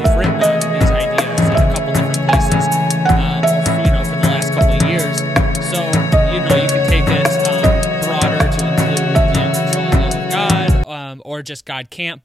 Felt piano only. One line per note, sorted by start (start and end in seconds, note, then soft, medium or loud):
0.04 0.40 E5 medium
0.41 1.60 D#5 loud
1.55 2.34 E5 medium
2.29 3.03 G#5 loud
3.05 3.14 F#5 loud
3.43 4.57 E5 loud
4.58 5.70 E5 medium
6.13 6.52 D#5 medium
6.50 7.68 C#5 loud
7.63 9.21 D#5 loud
9.15 10.84 E5 medium